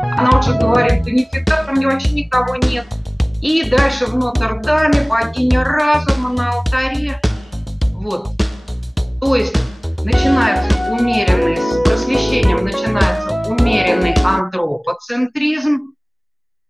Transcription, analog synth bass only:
0.03 B2
0.46 C#3
0.75 D#2
0.89 E2
1.33 E2
1.76 F#2
2.05 A1
2.34 B1
2.62 A2
2.91 A1
3.06 G#1
3.20 A1
3.63 A1
4.06 B1
4.35 B1
4.64 C#2
4.93 B2
5.22 E2
5.36 D#2
5.51 E2
5.94 E2
6.37 F#2
6.66 A1
6.95 B1
7.24 A2
7.52 A1
7.67 G#1
7.82 A1
8.25 A1
8.68 B1
8.97 B1
9.26 C#2
9.55 B2
9.84 E2
9.98 D#2
10.12 E2
10.56 C#2
10.99 B1
11.28 A1
11.42 A1
11.71 B1
12.14 A1
12.86 B1
13.29 A1
13.59 B1
13.73 A1
14.02 A1

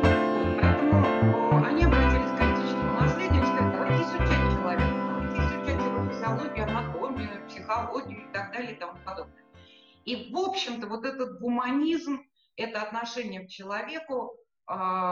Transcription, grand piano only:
Already playing: A3 C4 D4 F4 C5
0.03 A3 C4 D4 E4 C5
0.11 F4
1.03 A3 C4 D4 F4 C5
1.92 G3 B3 C4 E4 B4
2.41 G3 B3 C4 E4 B4
3.41 G3 B3 C4 E4 B4
4.30 G3 B3 C4 E4 B4
4.78 G3 B3 C4 E4 B4
5.78 G3 B3 C4 E4 B4
6.09 A4 C5
6.39 B4 D5
6.57 C5 E5
6.67 A3 C4 D4 F4 C5
7.16 A3 C4 D4 F4 C5
8.17 A3 C4 D4 F4 C5
9.06 A3 C4 D4 F4 C5
9.54 A3 C4 D4 F4 C5
10.54 A3 C4 D4 F4 C5

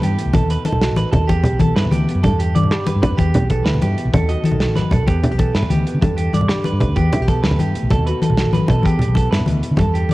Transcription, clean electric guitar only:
0.03 G4
0.34 A4
0.50 B4
0.66 A4
0.97 B4
1.12 A4
1.28 G4
1.60 A4
1.76 B4
1.91 G4
2.23 A4
2.39 G4
2.55 D5
2.87 B4
3.02 B4
3.17 G4
3.50 A4
3.65 B4
3.82 G4
4.14 A4
4.29 D#5
4.45 A4
4.76 B4
4.91 A4
5.07 G4
5.38 A4
5.55 B4
5.70 G4
6.01 A4
6.17 G4
6.34 D5
6.65 B4
6.80 B4
6.96 G4
7.28 A4
7.43 B4
7.59 G4
7.90 A4
8.06 B4
8.22 A4
8.53 B4
8.70 A4
8.85 G4
9.15 A4
9.31 B4
9.47 muted clean electric guitar stroke
9.79 A4
9.94 G4

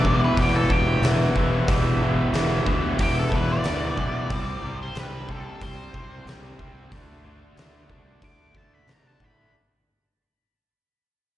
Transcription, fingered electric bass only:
Already playing: E1
0.38 E1
0.70 E1
1.02 E1
1.36 E1
1.68 E1
2.33 E1
2.66 D2
2.99 E1
3.32 E1
3.64 D2
3.98 B1
4.30 C2
4.62 C2
4.96 C2
5.61 C2
5.94 C2
6.25 C2
6.59 C2
6.91 D2
7.57 D2
7.89 C2
8.22 D2
8.55 D2
8.87 C3
9.20 A2

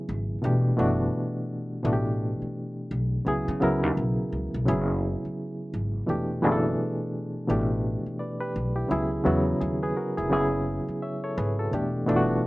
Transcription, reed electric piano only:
Already playing: C#3 F#3 B3 E4 G#4
0.42 B2 E3 A3 D4 G4
0.77 B2 E3 A3 D4 F#4
1.83 B2 E3 A3 D4 F#4
1.93 G4
3.25 C#3 F#3 B3 E4 G#4
3.60 C#3 F#3 B3 E4 A#4
4.66 C#3 F#3 B3 E4 G#4
6.06 B2 E3 A3 D4 G4
6.42 B2 E3 A3 D4 G#4
6.52 A4
7.47 B2 E3 A3 D4 G4
8.19 B4 D5
8.41 G4 B4
8.76 E4 G4
8.88 C#3 F#3 B3 E4 G#4
9.24 C#3 F#3 B3 E4 F#4
9.61 E4 G#4
9.83 G#4 B4
9.96 F#4 A#4
10.17 E4 G#4
10.29 C#3 F#3 B3 E4 G#4
11.02 C#5 E5
11.24 A4 C#5
11.38 G#4 B4
11.59 F#4 A4
11.71 B2 E3 A3 D4 G4
12.06 B2 E3 A3 D4 F4
12.16 F#4

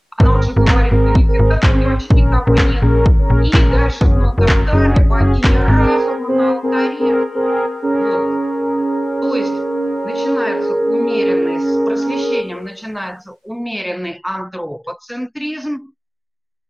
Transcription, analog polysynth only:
0.20 C4 G#4 A#4
0.56 C4 G#4 A#4
0.91 C4 G#4 A#4
1.28 C4 G#4 A#4
1.63 C4 G#4 C5
2.10 C#4 G#4 A#4
2.47 C#4 G#4 A#4
2.82 C#4 G#4 A#4
3.18 C#4 G#4 A#4
3.53 C#4 G#4 A#4
4.01 C#4 F#4 G#4
4.38 C#4 F#4 A#4
4.72 C#4 F#4 G#4
5.09 C#4 F#4 G#4
5.44 C#4 F#4 A#4
5.68 C4 G#4 A#4
6.28 C4 G#4 C5
6.63 C4 G#4 A#4
6.99 C4 G#4 A#4
7.34 C4 G#4 A#4
7.82 C#4 G#4 A#4

